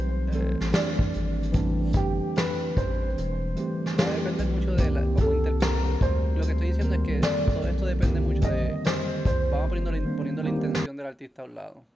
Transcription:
Already playing: B1 E3 G3 A3 C4 G4 C5
0.31 E3 G3 A3 C4, closed hi-hat
0.35 A4
0.61 A1, snare
0.71 E3 G3 A3 C4 D5, snare, closed hi-hat
0.76 D4
0.99 kick
1.14 G#1, closed hi-hat
1.43 closed hi-hat
1.52 A1 E3 G3 A3 C4, kick, closed hi-hat
1.56 D4
1.93 G1 G4, kick, closed hi-hat
2.35 B4, snare, closed hi-hat
2.77 A1 C5, kick, closed hi-hat
3.18 E1, closed hi-hat
3.55 E3 G3 A3 C4, closed hi-hat
3.60 G4
3.86 snare
3.98 E3 G3 A3 C4, snare, closed hi-hat
4.02 G4
4.39 B1, closed hi-hat
4.76 C2 D#3 G3 A#3 C4, kick, closed hi-hat
4.80 G4
5.17 A4, kick, closed hi-hat
5.60 A#4, snare, closed hi-hat
5.84 closed hi-hat
6.01 D2 C5, kick, closed hi-hat
6.43 closed hi-hat
6.81 D#3 G3 A#3 C4 A#4, closed hi-hat
7.09 C2
7.19 D#3 G3 A#3 C4, closed hi-hat
7.23 A4 D5, snare
7.48 kick
7.62 B1, closed hi-hat
8.01 C2 D3 G3 A#3 C4, kick, closed hi-hat
8.05 D#3 G4
8.41 A#1 D#5, kick, closed hi-hat
8.84 C5, snare, closed hi-hat
9.25 C2 C5, kick, closed hi-hat
9.66 G1
10.04 D#3 G3 A#3 C4
10.08 D4
10.43 D#3 G3 A#3 C4
10.47 G4
10.74 snare

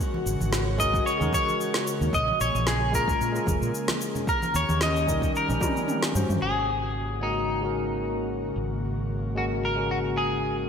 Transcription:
Already playing: C#3 G#3 C#4 F#4 A#4
0.00 C#5, shaker
0.14 high conga
0.26 G#1, shaker
0.40 G#1, high conga, shaker
0.53 snare, shaker
0.78 G#3 C#4 F#4 A#4 D#5, kick, low conga, shaker
0.94 kick, shaker
1.06 C#5, shaker
1.18 D#2 G#3 C#4 F#4, low conga
1.22 A#4, shaker
1.33 C#5, kick, high conga, shaker
1.47 high conga, shaker
1.61 shaker
1.74 snare, shaker
1.87 shaker
2.01 D#2, shaker
2.13 A#1 A#3 G#4 D#5, kick, shaker
2.28 high conga
2.40 A#1 C#5, shaker
2.54 A#1, high conga, shaker
2.67 G#4, snare, shaker
2.92 G#3 C#4 F4 A#4, kick, shaker
3.08 kick, shaker
3.20 A#2, shaker
3.32 G#3 C#4 F4, shaker
3.37 A#4
3.46 F1, kick, high conga, shaker
3.61 A#2, shaker
3.75 shaker
3.88 snare, high conga, shaker
4.01 shaker
4.15 low conga, shaker
4.27 D#3 C#4 G4 A#4, kick, shaker
4.42 high conga, shaker
4.54 D#2 C#5, shaker
4.69 D#2, high conga, shaker
4.81 D#5, snare, shaker
4.96 shaker
5.06 G3 C#4 D#4 A#4, kick, low conga, shaker
5.22 kick, shaker
5.35 A#4, shaker
5.48 A#1 G3 C#4 D#4 A#4, low conga, shaker
5.60 G3 C#4 D#4 A#4, kick, high tom, high conga, shaker
5.76 high conga, shaker
5.88 mid tom, shaker
6.03 snare, mid tom, shaker
6.14 G2 G#3 C#4 F#4 C5, shaker
6.29 G2, mid tom, shaker
6.41 G#1 C#3 A#3 F#4 G#4
7.21 G#3 C#4 D#4 F#4 A#4
7.61 G#3 C#4 F#4
7.66 A#4
8.56 G#1
9.35 G#3 C#4 F#4 A#4
9.65 A#4
9.75 G#3 C#4 F#4
9.80 A#4
9.91 F#4
10.17 G#4

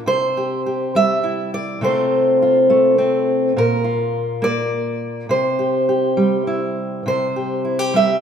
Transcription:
0.06 C3 C5
0.37 G4
0.66 G4
0.95 G3 E5
1.24 E4
1.54 D5
1.81 C3 A3 C4 F4 C5
2.42 F4
2.70 A3
2.98 C4
3.57 A#2 A#4
3.84 F4
4.42 A#3 D5
5.29 C3 C5
5.59 G4
5.89 G4
6.17 G3
6.47 E4
7.06 C3 C5
7.36 G4
7.65 E4
7.79 G4
7.94 G3 E5

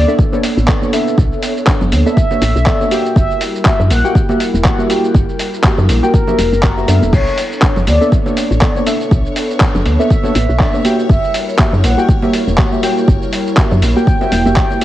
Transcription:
Already playing: B3 D4 A4 C#5 D5
0.08 B3 D4 A4 E5, shaker
0.19 kick, shaker
0.32 B3 D4 A4 C#5, high conga, shaker
0.43 open hi-hat, shaker
0.57 A1, shaker
0.68 B3 D4 A4 D5, kick, clap, shaker
0.82 B3 D4 A4 C#5, high conga, shaker
0.93 B3 D4 A4 E5, open hi-hat, shaker
1.07 shaker
1.18 B1, kick, shaker
1.32 shaker
1.43 open hi-hat, shaker
1.57 shaker
1.67 B3 D4 A4 C#5, kick, clap, shaker
1.81 F#1, low conga, shaker
1.92 D2, open hi-hat, high conga, shaker
2.06 B3 D4 A4 E5, shaker
2.17 kick, shaker
2.31 B3 D4 A4 C#5, high conga, shaker
2.42 A1, open hi-hat, shaker
2.56 B1, shaker
2.66 B3 D4 A4 D5, kick, clap, shaker
2.80 B3 D4 A4 C#5, high conga, shaker
2.91 G3 A#3 E4 F#4 G4 A#4 G5, open hi-hat, shaker
3.06 shaker
3.16 F#1 E5, kick, shaker
3.30 shaker
3.41 open hi-hat, shaker
3.55 shaker
3.65 A#3 F#4 G4 E5, kick, clap, shaker
3.80 F#2, low conga, shaker
3.90 A#1 F#5, open hi-hat, high conga, shaker
4.04 A#3 F#4 G4 G5, shaker
4.15 kick, shaker
4.29 A#3 F#4 G4 E5, high conga, shaker
4.40 open hi-hat, shaker
4.54 E1, shaker
4.64 A#3 F#4 G4 F#5, kick, clap, shaker
4.78 A#3 F#4 G4 E5, high conga, shaker
4.89 A#3 F#4 G4 G5, open hi-hat, shaker
5.04 shaker
5.14 F#1, kick, shaker
5.29 shaker
5.39 open hi-hat, shaker
5.54 shaker
5.64 A#3 F#4 G4 E5, kick, clap, shaker
5.78 F#2, low conga, shaker
5.89 A#1, open hi-hat, high conga, shaker
6.02 A#3 F#4 G4 A#4 G5, shaker
6.14 kick, shaker
6.27 A#3 F#4 G4 E5, high conga, low conga, shaker
6.38 E1, open hi-hat, high conga, shaker
6.52 F#1, shaker
6.63 F#1 A#3 F#4 G4 F#5, kick, clap, shaker
6.77 A#3 F#4 G4 E5, high conga, shaker
6.88 F#2 B3 D4 A4 E5, open hi-hat, shaker
7.02 E1, shaker
7.13 B1 B3 D4 A4 C#5, kick, crash, shaker
7.27 shaker
7.38 open hi-hat, shaker
7.52 shaker
7.62 B3 D4 A4 C#5, kick, clap, shaker
7.76 F#1, low conga, shaker
7.87 D2 D5, open hi-hat, high conga, shaker
8.01 B3 D4 A4 E5, shaker
8.12 kick, shaker
8.26 B3 D4 A4 C#5, high conga, shaker
8.37 open hi-hat, shaker
8.51 A1, shaker
8.61 B3 D4 A4 D5, kick, clap, shaker
8.75 B3 D4 A4 C#5, high conga, shaker
8.86 B3 D4 A4 E5, open hi-hat, shaker
9.01 shaker
9.11 B1 B4, kick, shaker
9.26 shaker
9.36 open hi-hat, shaker
9.50 shaker
9.60 B3 D4 A4 C#5, kick, clap, shaker
9.75 F#1, low conga, shaker
9.85 D2, open hi-hat, high conga, shaker
9.99 B3 D4 A4 E5, shaker
10.10 kick, shaker
10.23 B3 D4 A4 C#5, high conga, shaker
10.35 A1, open hi-hat, shaker
10.49 B1, shaker
10.60 B3 D4 A4 D5, kick, clap, shaker
10.73 B3 D4 A4 C#5, high conga, shaker
10.84 G3 A#3 E4 F#4 G4 A#4 G5, open hi-hat, shaker
10.99 shaker
11.10 F#1 E5, kick, shaker
11.24 shaker
11.34 open hi-hat, shaker
11.49 shaker
11.59 A#3 F#4 G4 E5, kick, clap, shaker
11.73 F#2, low conga, shaker
11.84 A#1 F#5, open hi-hat, high conga, shaker
11.98 A#3 F#4 G4 G5, shaker
12.09 kick, shaker
12.22 A#3 F#4 G4 E5, high conga, shaker
12.34 open hi-hat, shaker
12.47 E1, shaker
12.58 A#3 F#4 G4 F#5, kick, clap, shaker
12.72 A#3 F#4 G4 E5, high conga, shaker
12.83 A#3 F#4 G4 G5, open hi-hat, shaker
12.97 shaker
13.08 F#1, kick, shaker
13.22 shaker
13.33 open hi-hat, shaker
13.47 shaker
13.57 A#3 F#4 G4 E5, kick, clap, shaker
13.71 F#2, low conga, shaker
13.82 A#1, open hi-hat, high conga, shaker
13.96 A#3 F#4 G4 G5, shaker
14.07 kick, shaker
14.21 A#3 F#4 G4 E5, high conga, shaker
14.32 E1, open hi-hat, high conga, shaker
14.45 F#1 A#3 F#4 G4 E5, shaker
14.56 kick, clap, shaker
14.70 high conga, shaker
14.81 A#3

